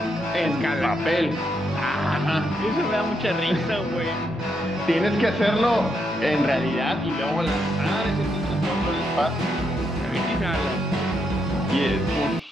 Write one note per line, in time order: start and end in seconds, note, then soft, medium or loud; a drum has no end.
0.00 0.20 A1 medium
0.00 0.21 A2 medium
0.00 0.21 E3 medium
0.00 0.16 B3 medium
0.00 0.21 B4 loud
0.16 0.39 C#4 medium
0.16 0.35 C#5 medium
0.21 0.38 A1 medium
0.21 0.40 A2 medium
0.21 0.41 E3 medium
0.21 0.41 A3 loud
0.36 0.57 A1 medium
0.36 0.59 C#4 medium
0.36 0.55 C#5 loud
0.42 0.59 A2 medium
0.42 0.59 E3 medium
0.55 0.76 A1 medium
0.55 1.13 E4 medium
0.55 1.15 E5 loud
0.60 0.78 A2 medium
0.60 0.78 E3 medium
0.78 0.95 F#1 medium
0.78 0.97 A2 medium
0.78 0.98 E3 medium
0.98 1.32 F#1 medium
0.98 1.17 A2 medium
0.98 1.17 E3 medium
0.98 1.17 A3 medium
1.18 1.35 A2 medium
1.18 1.35 E3 medium
1.31 1.71 B3 medium
1.31 1.68 B4 loud
1.36 1.53 G1 medium
1.36 1.54 G2 medium
1.36 1.55 D3 medium
1.36 1.55 G3 loud
1.54 1.72 G1 loud
1.54 1.73 G2 medium
1.54 1.73 D3 medium
1.68 1.87 C#5 medium
1.73 1.91 G1 medium
1.73 1.93 G2 medium
1.73 1.93 D3 medium
1.73 1.93 G3 loud
1.73 1.92 C#4 medium
1.88 2.83 D5 loud
1.92 2.10 G1 medium
1.92 2.11 G2 medium
1.92 2.11 D3 medium
1.92 2.84 D4 medium
2.12 2.29 G1 loud
2.12 2.31 G2 medium
2.12 2.31 D3 medium
2.31 2.48 E1 medium
2.31 2.49 G2 medium
2.31 2.49 D3 medium
2.50 2.68 B1 medium
2.50 2.69 G2 medium
2.50 2.69 D3 medium
2.50 2.69 G3 medium
2.70 2.87 E1 loud
2.70 2.88 E2 loud
2.70 2.88 B2 loud
2.70 2.88 E3 medium
2.83 3.06 B3 medium
2.83 3.04 B4 loud
2.89 3.06 E1 loud
2.89 3.07 E2 medium
2.89 3.07 B2 loud
2.89 3.07 E3 loud
3.03 3.26 G#4 medium
3.08 3.25 E1 loud
3.08 3.25 E2 medium
3.08 3.26 B2 medium
3.08 3.26 G#3 medium
3.23 3.43 E1 loud
3.23 4.18 B3 medium
3.23 4.16 B4 medium
3.27 3.45 E2 medium
3.27 3.45 B2 loud
3.27 3.46 E3 loud
3.46 3.63 E1 medium
3.46 3.64 E2 medium
3.46 3.64 B2 medium
3.66 3.82 E1 loud
3.66 3.83 E2 medium
3.66 3.83 B2 medium
3.85 4.01 D2 medium
3.85 4.02 E2 medium
3.85 4.02 B2 medium
4.03 4.37 G#1 loud
4.03 4.21 E2 medium
4.03 4.21 B2 medium
4.03 4.22 E3 medium
4.22 4.39 E2 medium
4.22 4.40 B2 medium
4.39 4.58 F#1 medium
4.39 4.60 F#2 loud
4.39 4.60 C#3 loud
4.39 4.60 F#3 loud
4.39 4.77 B3 medium
4.39 4.76 B4 loud
4.59 4.77 F#1 loud
4.59 4.78 F#2 medium
4.59 4.78 C#3 medium
4.77 4.96 F#1 medium
4.77 4.98 F#2 medium
4.77 4.98 C#3 medium
4.77 4.98 F#3 medium
4.77 5.16 C#4 medium
4.77 5.18 C#5 loud
4.97 5.15 F#1 medium
4.97 5.16 F#2 medium
4.97 5.17 C#3 medium
5.15 5.34 F#1 loud
5.15 5.35 F#2 medium
5.15 5.36 C#3 medium
5.15 5.54 A3 medium
5.15 5.56 A4 loud
5.36 5.53 E1 medium
5.36 5.54 F#2 medium
5.36 5.55 C#3 medium
5.54 5.89 B1 medium
5.54 5.74 F#2 medium
5.54 5.74 C#3 medium
5.54 5.75 F#3 loud
5.54 5.74 B3 medium
5.54 5.74 B4 loud
5.74 5.93 F#2 medium
5.74 5.93 C#3 medium
5.74 5.93 F#3 medium
5.74 7.05 C#4 medium
5.74 7.04 C#5 medium
5.92 6.10 A1 medium
5.92 6.12 A2 loud
5.92 6.12 E3 medium
5.92 6.12 A3 loud
6.12 6.30 A1 medium
6.12 6.31 A2 medium
6.12 6.31 E3 medium
6.31 6.48 A1 loud
6.31 6.51 A2 medium
6.31 6.51 E3 medium
6.31 6.51 A3 loud
6.50 6.68 A1 medium
6.50 6.69 A2 medium
6.50 6.69 E3 medium
6.69 6.87 A1 loud
6.69 6.88 A2 medium
6.69 6.88 E3 medium
6.89 7.06 F#1 medium
6.89 7.07 A2 medium
6.89 7.07 E3 medium
7.06 7.41 D2 medium
7.06 7.26 A2 medium
7.06 7.27 E3 medium
7.06 7.27 A3 medium
7.27 7.45 A2 medium
7.27 7.46 E3 medium
7.27 7.46 A3 medium
7.46 7.64 G1 medium
7.46 7.65 G2 medium
7.46 7.65 D3 loud
7.46 7.65 G3 medium
7.46 7.83 B3 medium
7.46 7.86 B4 loud
7.46 kick loud
7.46 crash loud
7.66 7.83 G1 loud
7.66 7.83 G2 medium
7.66 7.84 D3 medium
7.66 open hi-hat medium
7.84 8.02 G1 medium
7.84 8.03 G2 medium
7.84 8.04 D3 medium
7.84 8.04 G3 loud
7.84 8.03 C#4 medium
7.84 8.06 C#5 medium
7.84 snare loud
7.84 open hi-hat medium
8.04 8.22 G1 medium
8.04 8.22 G2 medium
8.04 8.22 D3 medium
8.04 8.96 D4 medium
8.04 9.00 D5 medium
8.04 kick medium
8.04 open hi-hat medium
8.23 8.40 G1 medium
8.23 8.41 G2 medium
8.23 8.41 D3 medium
8.23 kick loud
8.23 open hi-hat medium
8.42 8.59 E1 loud
8.42 8.60 G2 medium
8.42 8.60 D3 medium
8.42 kick medium
8.42 open hi-hat medium
8.62 8.79 B1 loud
8.62 8.80 G2 medium
8.62 8.80 D3 medium
8.62 8.81 G3 medium
8.62 snare loud
8.62 open hi-hat medium
8.80 8.98 E1 medium
8.80 8.99 E2 medium
8.80 8.99 B2 loud
8.80 9.00 E3 loud
8.80 kick loud
8.80 open hi-hat medium
8.99 9.16 E1 loud
8.99 9.19 E2 medium
8.99 9.19 B2 loud
8.99 9.19 E3 loud
8.99 9.18 B3 medium
8.99 9.20 B4 loud
8.99 open hi-hat medium
9.19 9.36 E1 loud
9.19 9.37 E2 medium
9.19 9.37 B2 medium
9.19 9.38 G#3 medium
9.19 9.41 G#4 medium
9.19 open hi-hat medium
9.37 9.55 E1 loud
9.37 9.57 E2 medium
9.37 9.57 B2 loud
9.37 9.57 E3 loud
9.37 10.31 B3 medium
9.37 10.36 B4 medium
9.37 snare loud
9.37 open hi-hat medium
9.58 9.75 E1 medium
9.58 9.75 E2 medium
9.58 9.76 B2 medium
9.58 kick medium
9.58 open hi-hat medium
9.77 9.94 E1 medium
9.77 9.94 E2 medium
9.77 9.95 B2 medium
9.77 kick loud
9.77 open hi-hat medium
9.96 10.13 D2 medium
9.96 10.14 E2 medium
9.96 10.14 B2 medium
9.96 kick medium
9.96 open hi-hat medium
10.14 10.49 A1 medium
10.14 10.34 E2 medium
10.14 10.34 B2 medium
10.14 10.34 E3 loud
10.14 snare loud
10.14 open hi-hat medium
10.35 10.52 E2 medium
10.35 10.52 B2 medium
10.35 kick loud
10.35 open hi-hat medium
10.53 10.71 F#1 loud
10.53 10.71 F#2 loud
10.53 10.71 C#3 loud
10.53 10.72 F#3 medium
10.53 10.90 C#4 medium
10.53 10.94 C#5 loud
10.53 kick loud
10.53 open hi-hat medium
10.72 10.89 F#1 medium
10.72 10.90 F#2 medium
10.72 10.90 C#3 medium
10.72 open hi-hat medium
10.92 11.09 F#1 loud
10.92 11.10 F#2 loud
10.92 11.11 C#3 medium
10.92 11.11 F#3 loud
10.92 11.11 A3 medium
10.92 11.13 A4 medium
10.92 snare loud
10.92 open hi-hat medium
11.10 11.28 F#1 medium
11.10 11.29 F#2 medium
11.10 11.29 C#3 medium
11.10 11.65 C#4 medium
11.10 11.69 C#5 loud
11.10 kick medium
11.10 open hi-hat medium
11.30 11.47 F#1 loud
11.30 11.48 F#2 medium
11.30 11.48 C#3 medium
11.30 kick loud
11.30 open hi-hat medium
11.49 11.66 E1 medium
11.49 11.67 F#2 medium
11.49 11.67 C#3 medium
11.49 kick medium
11.49 open hi-hat medium
11.68 12.02 G#1 medium
11.68 11.87 F#2 medium
11.68 11.87 C#3 medium
11.68 11.88 F#3 medium
11.68 12.05 B3 medium
11.68 12.09 B4 loud
11.68 snare loud
11.68 open hi-hat medium
11.86 12.05 F#2 medium
11.86 12.06 C#3 medium
11.86 12.05 F#3 medium
11.86 kick medium
11.86 open hi-hat medium
12.07 12.24 A1 medium
12.07 12.25 A2 medium
12.07 12.26 E3 loud
12.07 12.26 A3 medium
12.07 12.27 A4 medium
12.07 kick loud
12.07 open hi-hat medium
12.25 12.39 A1 medium
12.25 12.39 A2 medium
12.25 12.39 E3 medium
12.25 12.39 B3 medium
12.25 12.39 B4 medium
12.25 open hi-hat medium